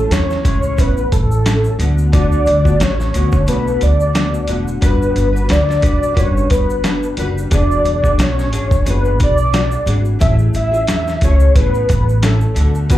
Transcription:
Already playing: G#3 C#4 E4 A4
0.10 E2 C#5, snare, closed hi-hat, shaker
0.30 snare, shaker
0.43 C#2 A2 G#3 C#4 E4, kick, closed hi-hat, shaker
0.47 C#5
0.63 shaker
0.76 A1 A2 C#4 E4, kick, closed hi-hat, shaker
0.80 B4
0.97 shaker
1.12 A1 A4, kick, closed hi-hat, shaker
1.31 shaker
1.44 A2 C#4 E4, snare, closed hi-hat, shaker
1.64 shaker
1.79 D2 D3 A3 B3 F#4, closed hi-hat, shaker
1.98 shaker
2.12 D3 A3 B3 F#4 D5, kick, closed hi-hat, shaker
2.32 shaker
2.46 D2, closed hi-hat, shaker
2.64 A3 B3 F#4, kick, shaker
2.80 A1 C#5, snare, closed hi-hat, shaker
3.00 snare, shaker
3.13 D2 D3 A3 B3 F#4, closed hi-hat, shaker
3.32 kick, shaker
3.46 B1 D3 A3 B3 F#4 B4, closed hi-hat, shaker
3.67 shaker
3.81 D2 D5, closed hi-hat, shaker
4.00 shaker
4.13 D3 A3 B3 F#4, snare, closed hi-hat, shaker
4.34 shaker
4.47 E1 D3 A3 B3 F#4, closed hi-hat, shaker
4.68 shaker
4.81 G1 G3 D4 F#4 B4, kick, closed hi-hat, shaker
4.86 B4
5.02 shaker
5.16 G1, closed hi-hat, shaker
5.33 D4 F#4 B4, shaker
5.49 D2 D5, snare, closed hi-hat, shaker
5.69 snare, shaker
5.80 B1 G3 D4 F#4 B4, kick, closed hi-hat
5.85 D5, shaker
6.03 shaker
6.14 G1 G3 D4 F#4 B4, kick, closed hi-hat
6.19 C#5, shaker
6.37 shaker
6.50 G1 B4, kick, closed hi-hat, shaker
6.70 shaker
6.83 G3 D4 F#4 B4, snare, closed hi-hat, shaker
7.03 shaker
7.17 F#1 G3 D4 F#4 B4, closed hi-hat, shaker
7.38 shaker
7.50 E1 E3 D4 F#4 G#4 D5, kick, closed hi-hat, shaker
7.71 shaker
7.85 E1, closed hi-hat, shaker
8.02 D4 F#4 G#4, kick, shaker
8.18 B1, snare, closed hi-hat, shaker
8.22 C#5
8.39 snare, shaker
8.51 G#1 E3 D4 F#4 G#4, closed hi-hat, shaker
8.71 kick, shaker
8.85 F#1 E3 D4 F#4 G#4, closed hi-hat, shaker
8.90 B4
9.05 shaker
9.20 B1 D5, kick, closed hi-hat, shaker
9.38 shaker
9.51 E3 D4 F#4 G#4, snare, closed hi-hat, shaker
9.72 shaker
9.86 G#1 E3 D4 F#4 G#4, closed hi-hat, shaker
10.05 shaker
10.19 A1 A3 C#4 E4 G#4 E5, kick, closed hi-hat, shaker
10.39 shaker
10.54 A1 E5, closed hi-hat, shaker
10.71 C#4 E4 G#4, shaker
10.87 E2, snare, closed hi-hat, shaker
11.08 snare, shaker
11.21 C#2 A3 C#4 E4 G#4 C#5, kick, closed hi-hat, shaker
11.40 shaker
11.55 A1 A3 C#4 E4 G#4 B4, kick, closed hi-hat, shaker
11.74 shaker
11.89 A1, kick, closed hi-hat, shaker
12.09 shaker
12.22 A3 C#4 E4 A4, snare, closed hi-hat, shaker
12.41 shaker
12.55 D2 D3 A3 B3 F#4, closed hi-hat, shaker
12.75 shaker
12.89 D3 A3 B3 F#4 B4, kick, closed hi-hat, shaker

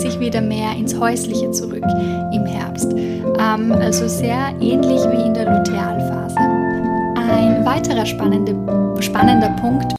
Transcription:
Already playing: F2 D5
0.34 C3
0.83 A3 C4 F4
1.32 A3 C5
1.83 F2 F5
2.34 C3
2.81 A3 C4 F4
3.24 A3 C5
3.70 F2 D5
4.17 C3
4.61 A3 C4 F4
4.71 E5
4.79 D5
4.88 C5
4.96 D5
5.02 A3 E5
5.47 F2 F5
5.95 C3
6.37 A3 C4 F4 A5
6.84 A3
7.28 A#1 E5
7.75 A#2
8.21 G3 D4 G4
8.68 G3 D5
9.19 B1 G5
9.70 B2

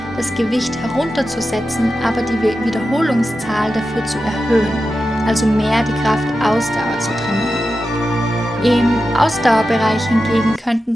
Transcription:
Already playing: F#1 F#2 D3 A3 B3 D4 G4 G5 B6
0.19 C#4 G4
0.55 E1 E2 E3 G3 B3 E4 G4 A4 A5 B6
0.93 A3
1.27 B3 C#4 G4 G5 B6
1.64 C#4
1.99 G3 B3
2.35 E3
2.70 A3 C#4 G4
3.06 G3
3.41 D2 D3 A3 D4 F#4 F#5 A6
4.17 D3 A3 B4 B5
4.54 E3
4.89 F#3 D4 F#4 A4 A5 A6
5.27 D3
5.62 D4 F#4 F#5 A6
6.34 A#1 A#2 D4 F4 A#4 A#5 A#6
6.71 G4
7.10 D3 E5 E6
7.48 F3
7.84 F3 D4 F4 D5 D6 A#6
8.22 F3
8.57 A1 A2 G3 D4 F4 A#4 A#5 A#6
8.95 F3
9.31 G1 G2 D3 E3 B3 D4 G4 G5 B6
9.71 B3
10.09 A3 C#4 E4 C#5 C#6
10.47 B3

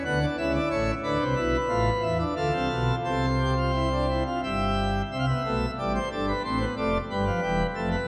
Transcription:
0.05 D2 D3 B3 F#5
0.22 D4
0.38 C#2 C#3 E4 E5
0.54 D5
0.71 A1 A2 C#5
1.03 D2 D3 D4 B4
1.20 C2 C3
1.36 B1 B2 E4
1.69 A1 A2 F4
2.03 E2 E3 E4
2.19 D4
2.36 D2 D3 F4 A4
2.53 C2 C3
2.70 B1 B2
3.04 C2 C3 A4 C5
3.39 G4
3.57 F4
3.74 E4
3.92 D4
4.09 E4
4.26 F4
4.44 G1 G2 G4 E5
5.12 C2 C3 C4 E5
5.19 F5
5.26 B3 E5
5.45 B1 B2 A3
5.78 A1 A2 G3 D5
5.95 C5
6.12 G1 G2 D4 A4
6.28 B4
6.45 A1 A2 C4 C5
6.61 B3
6.77 F1 F2 A3 D5
7.10 G1 G2 G3 B4
7.26 F3
7.43 E1 E2 G3
7.75 F1 F2 A3 A4
7.91 B4

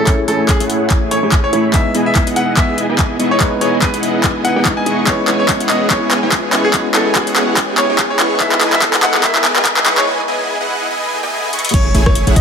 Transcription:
Already playing: A3 C#4 E4 G#4 A4 C#5, riser
0.05 A1 A3 C#4 E4 G#4 C#5 G#5, kick, clap, closed hi-hat
0.09 C#5
0.28 A1 A3 E4 G#4 A4 C#5 G#5, closed hi-hat
0.49 G#4, kick, clap, closed hi-hat
0.60 A1 A3 E4 G#4 C#5 F#5, closed hi-hat
0.70 closed hi-hat
0.90 A1 A3 E4 G#4 C#5 G#5, kick, clap, closed hi-hat
1.11 C#5, closed hi-hat
1.23 A1 A3 E4 G#4 C#5 G#5
1.32 kick, clap, closed hi-hat
1.44 C#5
1.52 A2 A3 C#4 E4 G#4 C#5 B5, closed hi-hat
1.72 G#3 B3 D#4 E4 G#4 E5 G#5, kick, clap, closed hi-hat
1.76 B4
1.95 E1 B3 E4 G#4 D#5 G#5, closed hi-hat
2.06 E5
2.15 kick, clap, closed hi-hat
2.27 E1 B3 E4 G#4 D#5 F#5, closed hi-hat
2.36 F#5, closed hi-hat
2.57 E1 B3 E5, kick, clap, closed hi-hat
2.78 closed hi-hat
2.90 E1 B3 E4 G#4 D#5 G#5
2.99 kick, clap, closed hi-hat
3.19 E1 G#3 B3 D#4 E4 G#4 B4 D#5 C#6, closed hi-hat
3.31 C#5
3.38 E1 G#3 B3 D#4 E4 G#4 G#5, kick, clap, closed hi-hat
3.42 B4
3.61 E1 B3 E4 G#4 C#5 D#5 G#5, closed hi-hat
3.82 B4, kick, clap, closed hi-hat
3.94 E1 B3 E4 G#4 D#5 F#5, closed hi-hat
4.03 closed hi-hat
4.24 E1, kick, clap, closed hi-hat
4.43 G#3 B3 D#4 E4 F#5, closed hi-hat
4.47 B4
4.56 E2 B3 E4 G#4 D#5 G#5
4.65 kick, clap, closed hi-hat
4.77 G#5
4.86 E2 B3 E4 G#4 D#5 C#6, closed hi-hat
5.05 E1 G#3 B3 C#4 E4 G#4 C#5, kick, clap, closed hi-hat
5.09 B4
5.28 E1 B3 E4 G#4 C#5 G#5, clap, closed hi-hat
5.40 C#5
5.49 kick, clap, closed hi-hat
5.60 E1 B3 E4 G#4 C#5 F#5, closed hi-hat
5.70 D#5, clap, closed hi-hat
5.90 E1 E4 C#5, kick, clap, closed hi-hat
6.11 clap, closed hi-hat
6.23 E1 B3 E4 G#4 C#5 G#5
6.32 kick, clap, closed hi-hat
6.52 E1 G#3 B3 C#4 E4 G#4 B4 C#5 C#6, clap, closed hi-hat
6.64 G#4
6.72 E1 G#3 B3 C#4 E4, kick, clap, closed hi-hat
6.76 B4
6.95 E1 B3 E4 G#4 A4 C#5 G#5, clap, closed hi-hat
7.15 G#4, kick, clap, closed hi-hat
7.27 E1 B3 E4 G#4 C#5 F#5, closed hi-hat
7.36 clap, closed hi-hat
7.57 E1 B3 E4 G#4 C#5 G#5, kick, clap, closed hi-hat
7.78 C#5, clap, closed hi-hat
7.89 E1 B3 E4 G#4 C#5 G#5
7.99 kick, clap, closed hi-hat
8.10 C#5
8.19 E1 G#3 B3 C#4 E4 G#4 B4 C#5 C#6, clap, closed hi-hat
8.38 E1 G#3 B3 D#4 E4 G#4 D#5 E5 G#5, kick, clap, closed hi-hat
8.42 B4
8.52 clap
8.61 E1 B3 E4 G#4 D#5 G#5, clap, closed hi-hat
8.73 E5, clap
8.82 kick, clap, closed hi-hat
8.94 E1 B3 E4 G#4 D#5 F#5, clap, closed hi-hat
9.03 F#5, clap, closed hi-hat
9.14 clap
9.24 E1 B3 E4 D#5 E5, kick, clap, closed hi-hat
9.35 clap
9.45 clap, closed hi-hat
9.56 E1 B3 E4 G#4 D#5 G#5, clap
9.65 kick, clap, closed hi-hat
9.77 clap
9.85 E1 G#3 B3 D#4 E4 G#4 B4 D#5 C#6, clap, closed hi-hat
9.98 C#5, clap
10.07 B3 E4 G#4 D#5 G#5
10.28 B3 E4 G#4 D#5 G#5
10.60 B3 E4 G#4 D#5 F#5
10.91 B3 E4 G#4 D#5 G#5, swell
11.23 B3 E4 G#4 D#5 G#5
11.53 B3 E4 G#4 D#5 C#6, closed hi-hat
11.59 closed hi-hat
11.65 closed hi-hat
11.69 closed hi-hat
11.74 A1 A3 E4 G#4 C#5 G#5, kick, closed hi-hat, crash, impact
11.95 A1 A3 E4 G#4 C#5 G#5, closed hi-hat
12.06 C#5, kick, cross-stick
12.15 closed hi-hat
12.27 A1 A3 E4 G#4 C#5 F#5, closed hi-hat
12.36 D#5, kick, closed hi-hat

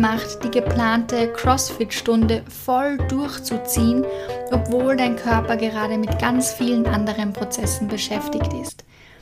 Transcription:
Already playing: A#3
0.15 G#3, tombak tek, frame drum
0.41 G3, tombak tek, frame drum
0.62 G3
0.66 F3, frame drum, tombak dum
1.09 G#3
1.18 A#3, tombak ka
1.44 C4, frame drum, tombak dum
1.70 tombak tek, frame drum
1.96 tombak tek, frame drum
2.22 frame drum, tombak dum
2.74 tombak ka
2.99 C4, frame drum, tombak dum
3.24 tombak tek, frame drum
3.51 B3, tombak tek, frame drum
3.76 G3, tombak dum, frame drum
4.03 A3
4.28 B3, tombak ka
4.53 A3, tombak dum, frame drum
4.79 G3, tombak tek, frame drum
5.05 F3, tombak tek, frame drum
5.30 A3, frame drum, tombak dum
5.36 G3
5.44 A3
5.82 B3, tombak ka
6.07 A3, frame drum, tombak dum
6.15 A3
6.22 A3
6.29 A3
6.35 A3, tombak tek, frame drum
6.45 A3
6.59 G3, tombak tek, frame drum
6.85 A3, tombak dum, frame drum
7.37 B3, tombak ka
7.63 C4, tombak dum, frame drum
7.89 tombak tek, frame drum
8.15 D4, tombak tek, frame drum
8.40 E4, frame drum, tombak dum

